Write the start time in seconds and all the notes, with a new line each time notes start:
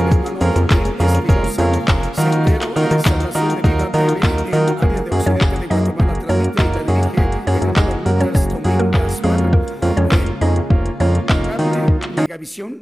Already playing: F2 C#3 G#3 A#3 C#4 F4 G#4 A#4 F5
0.12 G#4, kick, shaker
0.26 F4, closed hi-hat, shaker
0.41 F2 C#4 F4 G#4 A#4, open hi-hat, shaker
0.56 F2 A#3, closed hi-hat, shaker
0.70 F1 G#3 C#4 F4 G#4 A#4, kick, clap, tambourine, shaker
0.85 G#4, closed hi-hat, shaker
1.00 F2 C#4 F4 G#4 A#4, open hi-hat, shaker
1.15 C#4, closed hi-hat, shaker
1.29 F1 A#3 C#4 F4 G#4 A#4, kick, shaker
1.44 G#3, closed hi-hat, shaker
1.58 F2 C#4 F4 G#4 A#4, open hi-hat, shaker
1.74 F4, closed hi-hat, shaker
1.88 F1 C#4 F4 G#4 A#4, kick, clap, tambourine, shaker
2.03 A#3, closed hi-hat, shaker
2.17 D#3 F#3 D#4 F4 F#4 A#4, open hi-hat, shaker
2.32 F#4, closed hi-hat, shaker
2.47 F#4, kick, shaker
2.61 F4, clap, closed hi-hat, shaker
2.76 D#3 D#4 F4 F#4 A#4, open hi-hat, shaker
2.91 D#3 A#3, closed hi-hat, shaker
3.05 D#2 F#3 D#4 F4 F#4 A#4, kick, clap, tambourine, shaker
3.20 F#4, closed hi-hat, shaker
3.35 D#3 D#4 F4 F#4 A#4, open hi-hat, shaker
3.50 D#4, closed hi-hat, shaker
3.64 D#2 A#3 D#4 F4 F#4 A#4, kick, shaker
3.79 F#3, closed hi-hat, shaker
3.94 D#3 D#4 F4 F#4 A#4, open hi-hat, shaker
4.09 F4, closed hi-hat, shaker
4.23 D#2 D#4 F4 F#4 A#4, kick, clap, tambourine, shaker
4.38 A#3, closed hi-hat, shaker
4.53 D#3 F#3 D#4 F4 F#4 A#4, open hi-hat, shaker
4.68 F#4, closed hi-hat, shaker
4.82 F#1 C#3 G#3 A#3 F#4 G#4 A#4, kick
4.97 closed hi-hat
5.11 F#2 A#3 F#4 G#4, open hi-hat
5.26 F#2 C#4 C#5, closed hi-hat
5.41 F#1 A#3 F#4 G#4, kick, clap, tambourine
5.56 closed hi-hat
5.70 F#2 A#3 D#4 F#4 G#4 D#5, open hi-hat
5.86 closed hi-hat
6.00 F#1 A#3 F#4 G#4, kick
6.15 closed hi-hat
6.29 F#2 A#3 C#4 F#4 A#4 C#5, open hi-hat
6.44 closed hi-hat
6.58 F#1 A#3 D#4 F#4 A#4 D#5, kick, clap, tambourine
6.74 closed hi-hat
6.88 F#2 A#3 F#4 G#4, open hi-hat
7.03 closed hi-hat
7.17 F#1 A#3 F#4 G#4, kick
7.32 closed hi-hat
7.47 F#2 A#3 C#4 F#4 G#4 C#5, open hi-hat
7.62 F#2, closed hi-hat
7.76 F#1 A#3 D#4 F#4 G#4 D#5, kick, clap, tambourine
7.91 closed hi-hat
8.05 F#2 A#3 F#4 A#4, open hi-hat
8.21 C#4 C#5, closed hi-hat
8.35 F#1 A#3 C#4 F#4 G#4 C#5, kick
8.50 closed hi-hat
8.64 F#2 A#3 F#4 G#4, open hi-hat
8.79 A#3 A#4, closed hi-hat
8.93 F#1 A#3 F#4 G#4 A#4, kick, clap, tambourine
9.09 closed hi-hat
9.23 F2 G#3 A#3 C#4 F4 G#4, open hi-hat
9.38 closed hi-hat
9.53 A#3 A#4, kick
9.68 closed hi-hat
9.82 F2 A#3 C#4 F4, open hi-hat
9.97 F2 C#4 C#5, closed hi-hat
10.11 F1 A#3 C#4 F4, kick, clap, tambourine
10.26 closed hi-hat
10.41 F2 A#3 C#4 D#4 G#4 D#5, open hi-hat
10.56 closed hi-hat
10.70 F1 A#3 C#4 F4, kick
10.85 closed hi-hat
11.00 F2 A#3 C#4 F4 C#5, open hi-hat
11.15 closed hi-hat
11.29 F1 A#3 C#4 D#4 F4 D#5, kick, clap, tambourine
11.44 closed hi-hat
11.58 D#3 F#3 D#4 F4, open hi-hat
11.73 closed hi-hat
11.88 kick
12.03 clap, closed hi-hat
12.17 D#3 F#3 C#4 D#4 F4 C#5, open hi-hat